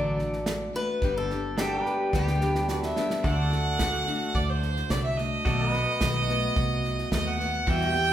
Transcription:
0.00 0.69 A1 medium
0.00 0.18 D3 medium
0.00 0.18 F#3 medium
0.00 0.19 A3 medium
0.00 0.18 D4 medium
0.00 1.00 D4 medium
0.00 0.16 F#4 medium
0.00 1.00 F#4 medium
0.00 1.01 A4 medium
0.00 0.75 D5 loud
0.17 0.75 A3 soft
0.17 0.74 D4 medium
0.17 0.72 F#4 soft
0.17 snare soft
0.33 snare soft
0.46 snare loud
0.46 hi-hat pedal medium
0.73 1.03 A3 soft
0.73 1.02 D4 soft
0.73 1.01 F#4 soft
0.73 1.14 B4 medium
0.73 snare soft
1.02 1.80 G1 medium
1.02 1.30 G2 medium
1.02 1.30 D3 medium
1.02 1.30 G3 medium
1.02 1.30 B3 medium
1.02 1.30 D4 medium
1.02 1.29 G4 medium
1.02 kick loud
1.02 snare soft
1.18 1.56 A4 medium
1.30 1.56 G3 soft
1.30 1.57 B3 soft
1.30 1.58 D4 soft
1.30 1.58 G4 medium
1.30 snare soft
1.57 2.12 G3 medium
1.57 2.13 B3 medium
1.57 3.23 D4 medium
1.57 2.13 D4 medium
1.57 1.79 F#4 medium
1.57 2.14 G4 medium
1.57 2.13 G4 medium
1.57 1.85 A4 medium
1.57 snare loud
1.57 hi-hat pedal medium
1.79 3.23 G4 medium
1.85 3.24 B4 medium
1.85 snare soft
2.13 2.92 D2 medium
2.13 2.41 G2 medium
2.13 2.41 D3 medium
2.13 2.41 G3 medium
2.13 2.41 B3 medium
2.13 2.40 D4 medium
2.13 2.39 G4 medium
2.13 2.68 G4 medium
2.13 kick loud
2.13 snare medium
2.27 snare medium
2.40 2.98 G3 soft
2.40 2.97 B3 soft
2.40 2.96 D4 soft
2.40 2.94 G4 soft
2.40 snare medium
2.55 snare medium
2.68 2.94 F#4 medium
2.68 2.81 D5 medium
2.68 snare medium
2.68 hi-hat pedal medium
2.82 3.21 E5 medium
2.82 snare medium
2.96 3.23 G3 soft
2.96 3.24 B3 medium
2.96 3.24 D4 medium
2.96 3.24 G4 medium
2.96 snare medium
3.10 snare medium
3.23 4.03 D2 medium
3.23 3.52 D3 medium
3.23 3.52 A3 medium
3.23 3.51 D4 medium
3.23 5.44 F#4 medium
3.23 3.49 F#4 medium
3.23 5.44 A4 medium
3.23 5.45 D5 medium
3.23 4.36 F#5 loud
3.23 kick loud
3.23 snare soft
3.50 3.79 A3 soft
3.50 3.79 D4 medium
3.50 3.79 F#4 medium
3.50 snare soft
3.78 4.07 D3 medium
3.78 4.07 A3 medium
3.78 4.06 D4 medium
3.78 4.05 F#4 medium
3.78 kick medium
3.78 snare loud
3.78 hi-hat pedal medium
4.06 4.89 A3 medium
4.06 4.90 D4 medium
4.06 4.90 F#4 medium
4.06 snare soft
4.35 4.82 D2 medium
4.35 4.51 D5 medium
4.35 kick loud
4.35 snare soft
4.49 4.92 C5 medium
4.62 snare soft
4.76 snare soft
4.89 5.37 C2 medium
4.89 5.18 D3 medium
4.89 5.18 A3 medium
4.89 5.18 D4 medium
4.89 5.16 F#4 medium
4.89 5.03 D5 medium
4.89 kick medium
4.89 snare loud
4.89 hi-hat pedal medium
5.04 5.19 E5 medium
5.17 5.45 A3 soft
5.17 5.46 D4 soft
5.17 5.45 F#4 medium
5.17 7.12 D#5 loud
5.17 snare soft
5.45 5.85 B1 medium
5.45 5.73 B2 medium
5.45 5.74 D#3 medium
5.45 5.74 A3 medium
5.45 5.73 B3 medium
5.45 7.65 F#4 medium
5.45 5.72 F#4 medium
5.45 5.71 A4 medium
5.45 5.67 D5 medium
5.45 kick loud
5.45 snare soft
5.67 7.66 D#5 medium
5.71 6.02 B3 medium
5.71 6.01 F#4 soft
5.71 7.66 B4 medium
5.71 snare soft
5.76 6.00 A3 soft
6.01 6.48 B1 medium
6.01 6.29 D#3 medium
6.01 6.29 A3 medium
6.01 6.28 B3 medium
6.01 6.27 F#4 medium
6.01 kick medium
6.01 snare loud
6.01 hi-hat pedal medium
6.28 7.11 A3 medium
6.28 7.12 B3 medium
6.28 7.12 F#4 medium
6.28 snare soft
6.56 7.03 C2 medium
6.56 kick loud
6.56 snare soft
6.84 snare soft
6.98 snare soft
7.11 7.59 D#2 medium
7.11 7.39 D#3 medium
7.11 7.40 A3 medium
7.11 7.39 B3 medium
7.11 7.37 F#4 medium
7.11 7.28 D#5 loud
7.11 kick medium
7.11 snare loud
7.11 hi-hat pedal medium
7.27 7.70 F#5 loud
7.38 7.67 A3 soft
7.38 7.66 B3 medium
7.38 7.67 F#4 medium
7.38 snare soft
7.66 7.95 E2 medium
7.66 8.13 E2 medium
7.66 7.95 B2 medium
7.66 7.95 E3 medium
7.66 7.95 G3 medium
7.66 7.94 B3 medium
7.66 7.88 F#4 medium
7.66 7.93 G4 medium
7.66 8.13 E5 medium
7.66 8.13 G5 loud
7.66 kick loud
7.66 snare soft
7.81 snare soft
7.88 8.13 G4 medium
7.94 8.13 E3 soft
7.94 8.13 G3 soft
7.94 8.13 B3 soft
7.94 8.13 G4 medium
7.94 snare soft

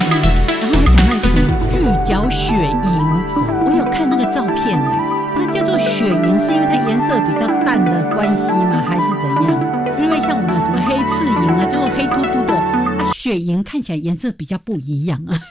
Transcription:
0.00 1.44 D3 medium
0.00 1.44 G3 medium
0.00 1.44 A3 medium
0.00 1.44 F#4 medium
0.00 1.44 A4 medium
0.00 0.99 F#5 loud
0.11 0.16 E4 medium
0.11 0.16 E5 medium
0.11 closed hi-hat soft
0.11 high woodblock medium
0.11 shaker soft
0.23 0.43 E1 loud
0.23 0.28 E5 medium
0.23 0.28 E6 medium
0.23 open hi-hat loud
0.23 shaker medium
0.36 closed hi-hat soft
0.36 shaker soft
0.48 0.53 E4 medium
0.48 0.53 E5 medium
0.48 closed hi-hat loud
0.48 ride medium
0.48 shaker soft
0.61 closed hi-hat soft
0.73 0.84 E1 loud
0.73 0.81 E3 medium
0.73 0.81 E4 medium
0.73 open hi-hat loud
0.73 shaker medium
0.86 1.06 B1 medium
0.86 closed hi-hat soft
0.86 high woodblock medium
0.86 shaker soft
0.98 1.10 F#4 medium
0.98 1.10 F#5 medium
0.98 snare loud
0.98 closed hi-hat loud
0.98 ride medium
0.98 shaker soft
1.11 closed hi-hat soft
1.11 high woodblock medium
1.11 shaker soft
1.23 1.43 E1 medium
1.23 1.28 B3 medium
1.23 1.28 B4 medium
1.23 open hi-hat loud
1.23 shaker medium
1.36 1.47 B3 medium
1.36 1.47 B4 medium
1.36 closed hi-hat soft
1.36 shaker soft
1.48 13.13 D3 medium
1.48 9.44 G3 medium
1.48 13.13 A3 medium
1.48 5.44 E4 medium
1.48 1.53 E4 medium
1.48 9.44 G4 medium
1.48 2.50 F#5 loud
1.48 impact medium
1.48 shaker soft
1.61 1.68 E4 medium
1.73 1.81 B3 medium
1.86 1.91 B4 medium
1.99 shaker soft
2.11 2.16 E4 medium
2.11 high woodblock medium
2.11 shaker soft
2.24 2.28 E5 medium
2.49 2.53 E4 medium
2.49 3.00 A5 loud
2.73 2.81 B3 medium
2.73 shaker medium
2.86 high woodblock medium
2.86 shaker soft
2.99 3.50 B5 loud
3.11 high woodblock medium
3.11 shaker soft
3.24 shaker medium
3.36 3.43 D4 medium
3.48 3.53 E4 medium
3.48 4.48 F#5 loud
3.61 3.68 E4 medium
3.73 3.81 B3 medium
3.73 shaker medium
3.86 3.91 B4 medium
4.11 4.16 E4 medium
4.11 high woodblock medium
4.11 shaker soft
4.23 4.28 E5 medium
4.48 4.53 E4 medium
4.48 5.00 A5 loud
4.73 4.81 B3 medium
4.86 high woodblock medium
4.86 shaker soft
4.99 5.50 B5 loud
5.11 high woodblock medium
5.11 shaker soft
5.24 shaker medium
5.36 5.43 D4 medium
5.48 9.44 D4 medium
5.48 5.53 E4 medium
5.48 6.48 E5 loud
5.61 5.68 E4 medium
5.73 5.81 B3 medium
5.73 shaker medium
5.86 5.91 B4 medium
6.11 6.16 E4 medium
6.11 high woodblock medium
6.11 shaker soft
6.23 6.28 E5 medium
6.48 6.53 E4 medium
6.48 6.95 G5 loud
6.73 6.81 B3 medium
6.73 shaker medium
6.86 high woodblock medium
6.86 shaker soft
6.99 7.50 A5 loud
6.99 shaker soft
7.11 high woodblock medium
7.11 shaker soft
7.24 shaker medium
7.36 7.43 D4 medium
7.48 7.53 E4 medium
7.48 8.50 F#5 loud
7.61 7.68 E4 medium
7.73 7.81 B3 medium
7.73 shaker medium
7.86 7.91 B4 medium
8.11 8.16 E4 medium
8.11 high woodblock medium
8.11 shaker soft
8.23 8.28 E5 medium
8.23 shaker medium
8.37 shaker soft
8.49 8.53 E4 medium
8.49 8.98 A5 loud
8.74 8.81 B3 medium
8.74 shaker medium
8.86 high woodblock medium
8.86 shaker soft
8.98 9.50 B5 loud
8.98 shaker soft
9.11 high woodblock medium
9.11 shaker soft
9.24 shaker medium
9.36 9.43 D4 medium
9.36 shaker soft
9.48 13.13 E2 medium
9.48 13.13 F#3 medium
9.48 9.53 E4 medium
9.48 13.13 F#4 medium
9.48 13.13 A4 medium
9.48 10.50 F#5 loud
9.61 9.68 E4 medium
9.73 9.81 B3 medium
9.73 shaker medium
9.86 9.91 B4 medium
9.99 shaker soft
10.11 10.16 E4 medium
10.11 high woodblock medium
10.11 shaker soft
10.23 10.28 E5 medium
10.37 shaker soft
10.48 10.53 E4 medium
10.48 10.98 A5 loud
10.73 10.81 B3 medium
10.73 shaker medium
10.86 high woodblock medium
10.86 shaker soft
10.98 11.50 B5 loud
10.98 shaker soft
11.11 high woodblock medium
11.11 shaker soft
11.24 shaker medium
11.36 11.43 D4 medium
11.36 shaker soft
11.48 11.53 E4 medium
11.48 12.48 F#5 loud
11.61 11.68 E4 medium
11.74 11.81 B3 medium
11.74 shaker medium
11.86 11.91 B4 medium
11.99 shaker soft
12.11 12.16 E4 medium
12.11 high woodblock medium
12.11 shaker soft
12.23 12.28 E5 medium
12.37 shaker soft
12.48 12.53 E4 medium
12.48 13.00 A5 loud
12.74 12.81 B3 medium
12.74 shaker medium
12.86 high woodblock medium
12.86 shaker soft
12.98 13.13 B5 loud
12.98 shaker soft

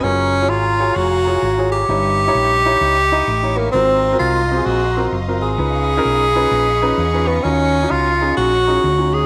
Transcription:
0.03 0.50 F#1 loud
0.03 0.51 C#4 medium
0.03 0.35 F4 medium
0.03 0.35 F#4 medium
0.03 0.35 G#4 medium
0.03 0.35 A#4 medium
0.03 1.87 C#5 medium
0.03 1.87 F5 medium
0.03 1.87 G#5 medium
0.03 1.87 A#5 medium
0.42 0.67 F4 medium
0.42 0.67 F#4 medium
0.42 0.67 G#4 medium
0.42 0.67 C#5 medium
0.49 0.89 G#1 medium
0.49 0.97 F4 loud
0.80 1.08 F4 medium
0.80 1.09 F#4 medium
0.80 1.09 G#4 medium
0.80 1.09 C#5 medium
0.96 1.35 F1 medium
0.96 1.71 F#4 loud
1.27 1.44 F4 medium
1.27 1.44 F#4 medium
1.27 1.44 G#4 medium
1.27 1.45 C#5 medium
1.42 1.82 G#1 medium
1.58 1.82 F4 medium
1.58 1.82 F#4 medium
1.58 1.82 G#4 medium
1.58 1.82 C#5 medium
1.72 3.59 G4 loud
1.88 2.28 G1 loud
1.88 2.62 G2 medium
1.88 2.20 D#4 medium
1.88 2.20 E4 medium
1.88 2.20 G4 medium
1.88 2.21 C#5 medium
1.88 3.73 D#5 medium
1.88 3.72 E5 medium
1.88 3.72 G5 medium
1.88 3.73 C#6 medium
2.28 2.52 D#4 medium
2.28 2.52 E4 medium
2.28 2.52 G4 medium
2.28 2.52 C#5 loud
2.35 2.74 A#1 medium
2.66 2.94 D#4 medium
2.66 2.94 E4 medium
2.66 2.94 G4 medium
2.66 2.94 C#5 medium
2.81 3.21 C#2 medium
3.12 3.29 D#4 medium
3.12 3.29 E4 medium
3.12 3.30 G4 medium
3.12 3.30 D#5 medium
3.28 3.67 A1 medium
3.43 3.67 D#4 medium
3.43 3.67 E4 medium
3.43 3.67 G4 medium
3.43 3.67 C#5 medium
3.58 3.72 A#3 medium
3.72 4.13 G#1 loud
3.72 4.47 G#2 medium
3.72 4.16 C4 medium
3.72 4.05 C4 medium
3.72 4.05 F4 medium
3.72 4.05 F#4 medium
3.72 4.06 A#4 medium
3.72 5.57 D#5 medium
3.72 9.26 F5 medium
3.72 5.57 A#5 medium
3.72 5.57 C6 medium
4.12 4.37 C4 medium
4.12 4.37 F4 medium
4.12 4.37 F#4 medium
4.12 4.37 A#4 medium
4.19 4.60 C2 medium
4.19 4.67 F4 medium
4.51 4.79 C4 medium
4.51 4.79 F4 medium
4.51 4.79 F#4 medium
4.51 4.55 G4 medium
4.57 4.82 G#4 medium
4.66 5.06 A#1 medium
4.66 5.10 F#4 medium
4.96 5.14 C4 medium
4.96 5.15 F4 medium
4.96 5.15 F#4 medium
4.96 5.15 A#4 medium
5.12 5.43 F#1 medium
5.28 5.52 C4 medium
5.28 5.52 F4 medium
5.28 5.52 F#4 medium
5.28 5.52 A#4 medium
5.42 5.57 G#1 medium
5.42 7.29 G#4 loud
5.58 5.98 C#2 loud
5.58 6.32 C#3 medium
5.58 5.90 C#4 medium
5.58 5.90 D#4 medium
5.58 5.91 F4 medium
5.58 5.91 B4 medium
5.58 9.26 D#5 medium
5.58 7.43 B5 medium
5.58 9.26 C#6 medium
5.97 6.22 C#4 medium
5.97 6.22 D#4 medium
5.97 6.23 F4 medium
5.97 6.23 A#4 loud
6.05 6.45 B1 medium
6.35 6.64 C#4 medium
6.35 6.64 D#4 medium
6.35 6.64 F4 medium
6.35 6.64 B4 medium
6.51 6.91 A#1 medium
6.82 7.00 C#4 medium
6.82 7.00 D#4 medium
6.82 7.00 F4 medium
6.82 7.00 B4 loud
6.98 7.37 E2 medium
7.14 7.38 C#4 medium
7.14 7.38 D#4 medium
7.14 7.38 F4 medium
7.14 7.38 B4 medium
7.28 7.45 B3 medium
7.44 7.84 D#2 loud
7.44 8.18 D#3 medium
7.44 7.92 C#4 medium
7.44 7.76 C#4 medium
7.44 7.76 D#4 medium
7.44 7.76 F4 medium
7.44 7.76 F#4 medium
7.44 9.26 C#5 medium
7.83 8.08 C#4 medium
7.83 8.08 D#4 medium
7.83 8.08 F4 medium
7.83 8.08 F#4 medium
7.91 8.31 C#2 medium
7.91 8.36 F4 loud
8.21 8.50 C#4 medium
8.21 8.50 D#4 medium
8.21 8.50 F4 medium
8.21 8.50 G#4 medium
8.37 8.77 A#1 medium
8.37 9.15 F#4 loud
8.67 8.85 C#4 medium
8.67 8.85 D#4 medium
8.67 8.86 F4 medium
8.67 8.86 G#4 medium
8.84 9.23 D2 medium
8.98 9.23 C#4 medium
8.98 9.23 D#4 medium
8.98 9.23 F4 medium
8.98 9.23 F#4 medium
9.14 9.26 G#4 medium

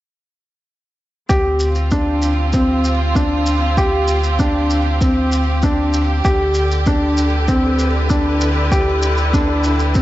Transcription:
1.29 6.21 D2 medium
1.29 6.25 C4 medium
1.29 1.67 G4 medium
1.29 kick medium
1.29 shaker soft
1.60 shaker medium
1.67 6.25 F4 medium
1.75 shaker soft
1.91 2.29 D4 medium
1.91 10.02 G4 medium
1.91 kick medium
1.91 shaker soft
2.22 shaker medium
2.53 2.91 C4 medium
2.53 kick medium
2.53 shaker soft
2.84 shaker medium
3.15 3.53 D4 medium
3.15 kick medium
3.15 shaker soft
3.46 shaker medium
3.77 4.15 G4 medium
3.77 kick medium
3.77 shaker medium
4.08 shaker medium
4.24 shaker soft
4.39 4.77 D4 medium
4.39 kick medium
4.39 shaker soft
4.70 shaker medium
5.01 5.39 C4 medium
5.01 kick medium
5.01 shaker soft
5.32 shaker medium
5.62 6.01 D4 medium
5.62 kick medium
5.62 shaker soft
5.93 shaker medium
6.25 10.02 D2 medium
6.25 10.02 D3 medium
6.25 6.62 G4 medium
6.25 kick loud
6.25 shaker soft
6.54 shaker medium
6.71 shaker soft
6.86 7.25 D4 medium
6.86 kick medium
6.86 shaker medium
7.09 10.02 B4 medium
7.17 shaker medium
7.48 7.86 C4 medium
7.48 kick medium
7.48 shaker medium
7.79 10.02 E4 medium
7.79 shaker medium
8.10 8.47 D4 medium
8.10 kick medium
8.10 shaker medium
8.41 shaker medium
8.72 9.09 G4 medium
8.72 kick medium
8.72 shaker medium
9.02 shaker medium
9.17 shaker soft
9.33 9.72 D4 medium
9.33 kick medium
9.33 shaker soft
9.64 shaker medium
9.79 shaker soft
9.95 10.02 C4 medium
9.95 kick medium
9.95 shaker soft

